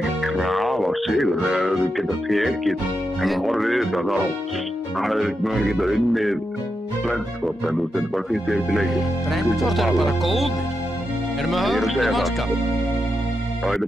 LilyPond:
<<
  \new Staff \with { instrumentName = "Violin section" } { \time 4/4 \key bes \minor \tempo 4 = 87 des''8 ges''8 r8 ges''8 des''8 ges''8 ees''8 ges''8 | bes'8 ges''8 r8 ges''8 bes'8 ges''8 des''8 ges''8 | b'8 dis''8 r8 dis''8 c''8 f''8 des''8 f''8 | aes''1 |
f''1 | }
  \new Staff \with { instrumentName = "Violin section" } { \time 4/4 \key bes \minor ges'8 des''8 r8 des''8 ges'8 des''8 bes'8 des''8 | ges'8 des''8 r8 des''8 ges'8 des''8 bes'8 des''8 | fis'8 cis''8 r8 cis''8 bes'8 des''8 c''8 des''8 | f''1~ |
f''1 | }
  \new Staff \with { instrumentName = "Viola section" } { \time 4/4 \key bes \minor bes'8 bes'8 r8 bes'8 bes'8 bes'8 bes'8 bes'8 | bes'8 bes'8 r8 bes'8 bes'8 bes'8 bes'8 bes'8 | b'8 b'8 r8 b'8 c''8 des''8 bes'8 des''8 | c''1 |
bes'1 | }
  \new Staff \with { instrumentName = "French horn section" } { \time 4/4 \key bes \minor bes'4. aes'8 ges'4 ees'4 | des'4. f'8 ees'4 des'8. c'16 | cis'4 aes4 bes4. r8 | c'4. ees'8 f'4 c'4 |
des'4 c'8. bes16 des'4. r8 | }
  \new Staff \with { instrumentName = "Cello section" } { \clef bass \time 4/4 \key bes \minor ees,8 ees,8 r8 ees,8 ees,8 ees,8 ees,8 ees,8 | ges,8 ges,8 r8 ges,8 ges,8 ges,8 ges,8 ges,8 | b,8 b,8 r8 b,8 bes,8 bes,8 bes,8 bes,8 | f,1 |
bes,1 | }
  \new Staff \with { instrumentName = "Double bass section" } { \clef bass \time 4/4 \key bes \minor ees,8 r2. r8 | ges,,8 r2. r8 | b,,8 r4. bes,,8 r4. | f,,1 |
bes,,1 | }
>>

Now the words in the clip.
ekki kraf á sigur. Þegar þú geta tekið en þú horfið við þetta þá það hefur ekki mögulega geta unnið Brentford en þú er bara fyrst í eftir leikum Brentford eru bara góðir. Eru með Ég er að það, mannskap. Og þetta